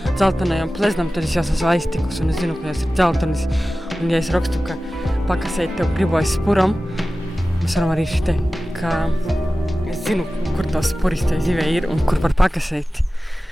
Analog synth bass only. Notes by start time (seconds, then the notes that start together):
0.06 C2
1.22 D2
1.86 B1
1.98 B1
2.76 B1
3.14 C2
4.30 B1
4.94 A1
5.06 A1
5.83 E2
6.22 D#2
7.38 F2
8.02 D2
8.14 D2
8.92 D2
9.29 D#2
10.45 D2
11.09 C2
11.21 C2
11.98 C#2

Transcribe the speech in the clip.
dzeltenajam pleznam, tad es jau esmu aiztikus, un es zinu, ka tas ir dzeltenis. Un, ja es rakstu, ka pakasēt tev gribos spuram, Mēs varam arī šitā, ka es zinu, kur tos puristai zivē ir un kur var pakasēt.